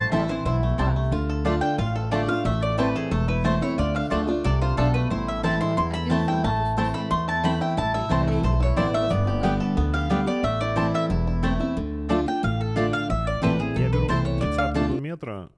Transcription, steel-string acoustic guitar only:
Already playing: A2
0.12 E3 A3 C4 E4
0.29 C4 E4
0.46 B2
0.79 C3
1.12 D3
1.45 D3 A3 D4 F4
1.79 A2
2.12 D3 A3 D4 F4
2.28 D4 F4
2.45 A2
2.78 E3 A3 C4 E4
3.11 E2
3.44 E3 A3 C4 E4
3.61 C4 E4
3.78 D3
4.11 D3 A3 D4 F4
4.27 D4 F4
4.44 C3
4.77 B2
5.11 A2
5.43 E3 A3 C4 E4
5.78 E2
6.10 E3 A3 C4 E4
6.45 A2
6.77 E3 A3 C4 E4
7.11 E2
7.43 E3 A3 C4 E4
7.77 A2
8.09 E3 A3 C4 E4
8.43 E2
8.76 E3 A3 C4 E4
9.11 G2
9.43 D3 G3 B3 G4
9.77 D3
10.10 D3 G3 B3 G4
10.26 B3 G4
10.43 A2
10.76 E3 A3 C4 E4
11.10 E2
11.43 E3 A3 C4 E4
11.60 C4 E4
11.77 D3
12.09 D3 A3 D4 F4
12.26 D4 F4
12.43 A2
12.76 D3 A3 D4 F4
13.10 A2
13.42 E3 A3 C4 E4
13.59 C4 E4
13.76 E2
14.08 E3 A3 C4 E4
14.42 D3
14.74 D3 A3 D4 F4
14.91 D4 F4

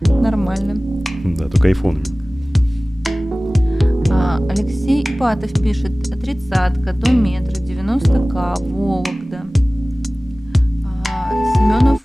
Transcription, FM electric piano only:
0.02 E3 G#3
0.07 B3 C#4
3.06 G#3 E4
3.31 A3 F#4
3.81 B3 G#4
4.02 D#3 F#3
4.08 A#3 C#4
7.04 D#3 F#3 A#3
7.08 C#4
8.02 E3 G#3
8.07 B3 C#4
11.31 B3 G#4
11.56 A3 F#4
11.81 G#3 E4

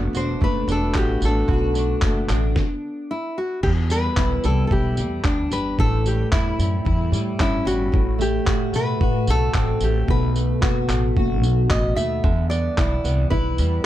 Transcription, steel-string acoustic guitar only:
Already playing: B2 A3 D4 F#4
0.16 D4
0.42 A3
0.70 D4
0.96 F#4
1.24 D4
1.50 B2 F#4
1.76 D4
2.03 A3
2.30 D4
3.64 E2
3.90 G3
4.17 E4
4.44 G3
4.71 E4
4.98 G3
5.24 D4
5.51 G3
5.78 A2
6.05 G3
6.32 E4
6.60 G3
6.85 E4
7.12 G3
7.39 C#4
7.66 G3
7.92 A2
8.19 A3
8.45 F#4
8.73 A3
9.01 F#4
9.28 A3
9.56 C4
9.82 A3
10.08 B2
10.35 A3
10.61 F#4
10.88 A3
11.17 F#4
11.44 A3
11.72 B3
11.97 A3
12.24 E2
12.53 G3
12.78 E4
13.06 G3
13.31 E4
13.59 G3

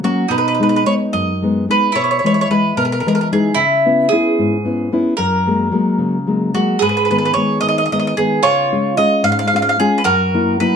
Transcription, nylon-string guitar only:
0.03 F#3 A#3 C#4
0.30 B2
0.60 G#3 B3 D#4
0.86 G#3 B3 D#4
1.13 F#2
1.42 G#3 B3 D#4
1.69 G#3 B3 D#4
1.95 B2
2.24 E3 G#3 D#5
2.50 E3 G#3 D#5
2.77 B2
3.06 E3 G#3 D#5
3.32 E3 G#3 D#4
3.56 C#3
3.86 B3 C#4 E4
4.12 B3 C#4 E4
4.38 G#2
4.65 B3 C#4 E4
4.92 B3 C#4 E4
5.18 F#2
5.47 F#3 G#3 A#3
5.72 F#3 G#3 A#3
5.98 C#3
6.27 F#3 G#3 A#3
6.54 F#3 G#3 A#3
6.81 G#2
7.10 D#3 G#3 B3
7.36 D#3 G#3 B3
7.63 D#3
7.92 D#3 G#3 B3
8.18 D#3 G#3 B3
8.44 C#3
8.72 G#3 C#4 F4
8.98 G#3 C#4 F4
9.23 G#2
9.53 G#3 C#4 F4
9.80 G#3 C#4 F4
10.05 F#2
10.34 F#3 A#3 E4
10.60 F#3 A#3 E4

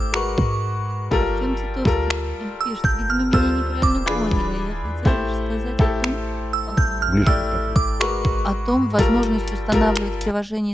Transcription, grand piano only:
Already playing: A3 E4 G4 C5
0.13 G#3 F#4 A#4 B4
1.11 G3 F4 A4 A#4
1.85 G3 F4 A4 A#4
3.32 G3 F4 A4 C5
4.06 E3 D4 F4 G#4
5.05 A3 E4 G4 C5
5.79 A3 E4 G4 A4
7.26 A3 E4 G4 D5
8.00 G#3 F#4 A#4 B4
8.98 G3 F4 A4 A#4
9.72 G3 F4 A4 A#4

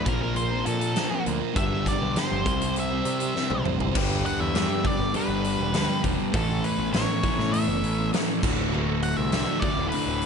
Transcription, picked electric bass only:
0.06 A#1
0.67 A#2
1.27 D2
1.56 G1
2.02 B1
2.32 G1
2.46 C2
3.05 C3
3.50 B1
3.64 A1
3.79 G1
3.96 G1
4.40 E2
4.99 G1
5.28 G1
5.58 E1
5.73 D2
6.04 E1
6.34 A1
6.78 A1
7.39 A2
7.68 F#1
7.83 A1
8.43 D1
9.18 C2
9.77 D1
10.06 D1

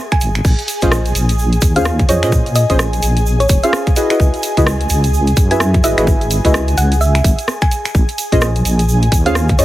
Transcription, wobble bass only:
0.22 G#1
0.45 A#1
0.82 A#1
1.15 A#1
1.62 D#2
2.09 F2
2.23 A#2
2.70 A#1
3.03 A#1
3.49 F1
4.20 C#2
4.57 C#2
4.90 C#2
5.37 F#2
5.84 G#1
5.98 G#1
6.45 C#2
6.77 C#2
7.24 G#1
7.95 A#1
8.32 A#1
8.65 A#1
9.12 D#2
9.59 F2

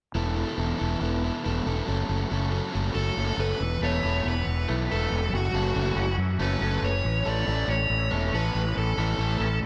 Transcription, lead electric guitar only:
2.95 A4
3.40 B4
3.84 C#5
4.28 B4
4.91 A4
5.35 F#4
6.42 B4
6.84 C#5
7.28 D5
7.70 C#5
8.35 B4
8.77 A4

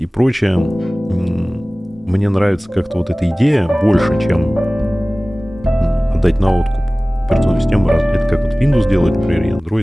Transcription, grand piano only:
0.56 A2 E3 G3 C4 B4
2.68 C5
2.90 D5
3.11 E5
3.31 G5
3.52 A5
3.69 D5
3.74 B5
3.92 G3 A3 C4
3.97 E4 C5
4.56 D5
5.66 E5
6.47 G5
7.30 G3 A#3 D4 E4 D5 E5
7.88 D5
8.72 C5
9.00 G3 A3 C#4 F4

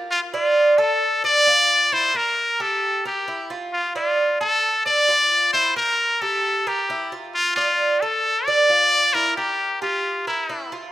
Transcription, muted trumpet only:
0.11 F4
0.34 F4
0.79 A4
1.25 D5
1.93 C5
2.17 A#4
2.62 A4
3.07 G4
3.73 F4
3.96 F4
4.41 A4
4.86 D5
5.53 C5
5.77 A#4
6.21 A4
6.68 G4
7.34 F4
7.56 F4
8.01 A4
8.45 D5
9.14 A#4
9.37 G4
9.82 F4
10.28 E4

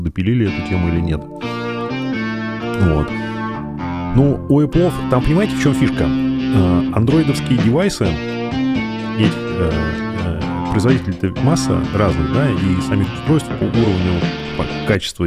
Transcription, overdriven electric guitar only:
0.47 D3
0.96 D3
1.42 A#3
1.90 C4
2.13 A3
2.60 A#3
3.09 A3
3.55 D3
3.79 F2
4.27 F2
4.74 C3
5.21 D3
5.44 C3
5.92 C3
6.39 C3
6.86 F2
7.11 D3
7.59 D3
8.05 A#3
8.52 C4
8.75 A3
9.23 A#3
9.71 A3
10.19 D3
10.41 F2
10.90 F2
11.37 C3
11.84 D3
12.08 C3
12.56 C3
13.03 A#2
13.75 D3 A3 D4 F4
13.97 A3 D4 F4
14.21 D3 A3 D4 F4

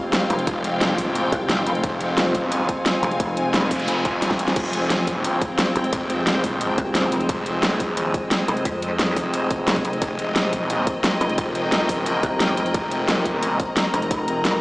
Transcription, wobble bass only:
0.30 F1
1.32 C2
1.67 F1
3.03 F1
3.20 F1
5.76 F1
6.78 C2
7.12 F1
8.48 F1
8.65 F2
9.68 F1
11.21 F1
12.23 C2
12.57 F1
13.94 F1
14.11 F1

